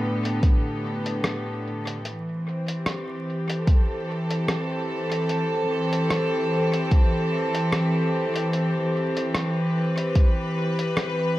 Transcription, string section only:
Already playing: A2 D3 B3 G4 A4
2.05 E3
2.38 C4
2.75 G4
3.58 A4
9.47 B4

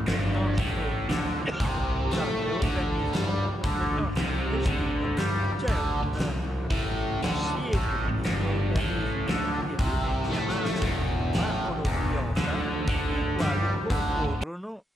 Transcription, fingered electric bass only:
0.07 G1
0.57 A1
1.09 D2
1.43 muted fingered electric bass stroke
1.60 C2
2.12 A2
2.62 D2
3.15 G2
3.48 muted fingered electric bass stroke
3.64 D2
3.99 D2
4.16 C2
4.66 D2
5.17 G2
5.52 muted fingered electric bass stroke
5.68 D2
6.02 D2
6.19 C2
6.71 A1
7.22 D2
7.56 muted fingered electric bass stroke
7.74 A1
8.08 A1
8.25 G1
8.76 A1
9.28 D2
9.63 muted fingered electric bass stroke
9.79 C2
10.31 A2
10.82 E1
11.34 A1
11.68 muted fingered electric bass stroke
11.85 E1
12.20 E1
12.37 D2
12.88 D2
13.41 G2
13.74 muted fingered electric bass stroke
13.90 D2
14.24 D2

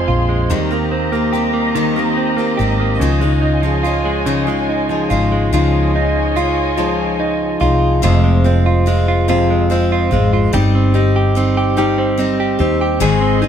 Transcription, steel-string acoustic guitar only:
0.50 D#3 G3 A#3 C4 G4
0.71 A#3 C4 G4
1.13 A#3 C4 G4
1.33 G3 A#3 C4 G4
1.75 D#3 G3 A#3 C4 G4
1.96 A#3 C4 G4
2.38 A#3 C4 G4
2.59 G3 A#3 C4 G4
3.01 C#3 F3 G#3 D#4 F4
3.21 G#3 D#4 F4
3.63 G#3 D#4 F4
3.84 F3 G#3 D#4 F4
4.26 C#3 F3 G#3 D#4 F4
4.47 G#3 D#4 F4
4.89 G#3 D#4 F4
5.10 F3 G#3 D#4 F4
5.53 C#3 F3 G#3 D#4 F4
6.36 F3 G#3 D#4 F4
6.77 C#3 F3 G#3 D#4 F4
7.60 G#3 D#4 F4
8.02 F2 C3 F3 G#3 C4 F4
8.44 F3 G#3 C4 F4
8.86 F3 G#3 C4 F4
9.28 F2 C3 F3 G#3 C4 F4
9.70 F3 G#3 C4 F4
10.11 F3 G#3 C4 F4
10.53 G3 C4 D#4 G4
10.94 C4 D#4 G4
11.35 G3 C4 D#4 G4
11.77 G3 C4 D#4 G4
12.18 G3 C4 D#4 G4
12.59 C4 D#4 G4
13.00 G#2 D#3 G#3 C4 D#4 G#4
13.42 G#3 C4 D#4 G#4

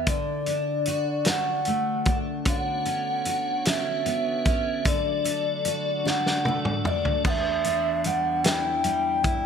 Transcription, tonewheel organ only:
2.47 D3 B3 C#4 F#4 C#5
4.87 F#3 A3 D4 A4 D5

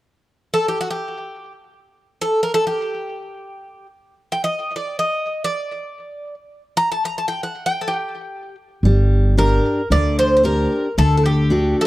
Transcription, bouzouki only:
0.54 A4
0.68 G4
0.81 F#4
0.91 G4
2.21 A4
2.43 A#4
2.54 A4
2.67 G4
4.32 G5
4.44 D#5
4.76 D5
4.99 D#5
5.44 D5
6.77 A#5
6.92 A5
7.05 A#5
7.18 A5
7.28 G5
7.43 F#5
7.66 G5
7.81 A4
7.88 G4
9.38 A#4
9.92 D5
10.19 C5
10.37 C5
10.45 A#4
10.98 A4
11.17 A4
11.26 G4
11.81 A4

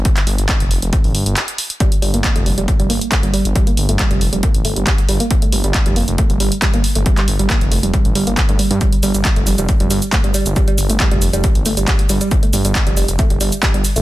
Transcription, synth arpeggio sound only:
1.80 G3
2.02 G3
2.14 A#3
2.36 A3
2.46 G3
2.58 G3
2.80 G3
2.90 A#3
3.12 A3
3.23 G3
3.34 G3
3.55 G3
3.67 A#3
3.89 A3
3.99 G3
4.11 G3
4.33 G3
4.43 A#3
4.65 A3
4.76 G3
4.87 G3
5.09 G3
5.20 A#3
5.42 A3
5.53 G3
5.64 G3
5.86 G3
5.96 A#3
6.18 A3
6.30 G3
6.40 G3
6.62 G3
6.74 A#3
6.96 A3
7.06 G3
7.17 G3
7.39 G3
7.50 A#3
7.72 A3
7.83 G3
7.93 G3
8.15 G3
8.27 A#3
8.49 A3
8.59 G3
8.71 G3
8.81 G3
9.03 G3
9.15 G3
9.37 A3
9.47 G3
9.58 G3
9.80 G3
9.91 G3
10.12 A3
10.24 G3
10.34 G3
10.56 G3
10.68 G3
10.90 A3
11.00 G3
11.11 G3
11.33 G3
11.44 G3
11.66 A3
11.77 G3
11.88 G3
12.10 G3
12.21 G3
12.43 A3
12.53 G3
12.65 G3
12.87 G3
12.97 G3
13.19 A3
13.31 G3
13.41 G3
13.63 G3
13.74 G3
13.96 A3

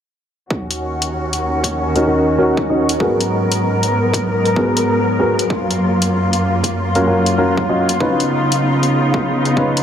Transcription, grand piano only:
1.95 C#4 D#4 F#4 A#4
2.07 C#4 D#4 F#4 A#4
2.38 C#4 D#4 F#4 A#4
2.70 C#4 D#4 F#4 D#5
3.01 B3 F#4 G#4 A#4
4.57 B3 F#4 G#4 A#4
5.19 B3 F#4 G#4 A#4
6.95 C#4 F4 F#4 A#4
7.07 C#4 F4 F#4 A#4
7.38 C#4 F4 F#4 A#4
7.69 C#4 F4 F#4 D#5
8.01 C#4 D#4 F4 B4
9.57 C#4 D#4 F4 B4

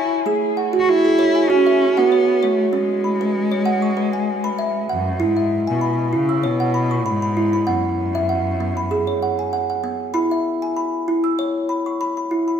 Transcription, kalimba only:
Already playing: E3 G#5
0.26 A3 G#4
0.57 F#5
0.73 F#4
1.05 G#4
1.19 C#5
1.35 G#5
1.50 F#4
1.66 E5
1.97 F#4 F#5
2.12 C#5
2.43 C#5
2.73 C#4
3.04 B5
3.21 B4
3.51 C#5
3.65 F#5
3.82 C#6
3.97 B4
4.13 G#5
4.44 B4 B5
4.59 E5
4.89 F#5
5.20 E4
5.36 E5
5.67 G#5
5.81 B5
6.13 E4
6.29 E6
6.43 C#5
6.60 F#5
6.74 B5
6.91 C#6
7.06 B5
7.22 B5
7.37 E4
7.53 B5
7.67 B3 F#5
8.15 E5
8.29 F#5
8.60 B3
8.77 B5
8.91 G#4
9.07 C#5
9.22 F#5
9.39 G#5
9.53 F#5
9.70 F#5
9.84 B3
10.14 E4 B5
10.31 E5
10.62 G#5
10.76 B5
11.08 E4
11.24 E6
11.39 C#5
11.69 B5
11.86 C#6
12.01 B5
12.17 B5
12.31 E4
12.48 B5

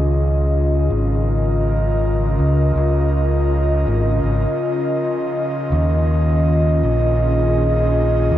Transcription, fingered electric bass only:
Already playing: C#2
0.90 G#1
2.39 C#2
2.75 C#2
3.87 G#1
4.24 G#1
5.72 D#2
6.83 A#1
8.31 D#2

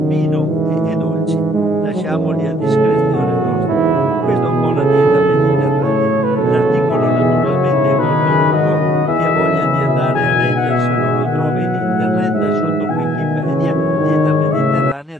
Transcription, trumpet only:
6.90 E5
7.45 C#5
7.99 B4
8.53 D#5
9.08 E5
9.88 E5
10.15 G#5
10.56 F#5
10.70 E5
11.25 F#5
12.34 E5
12.89 G#5
12.96 A5
13.03 G#5
13.43 C#5
14.52 E5

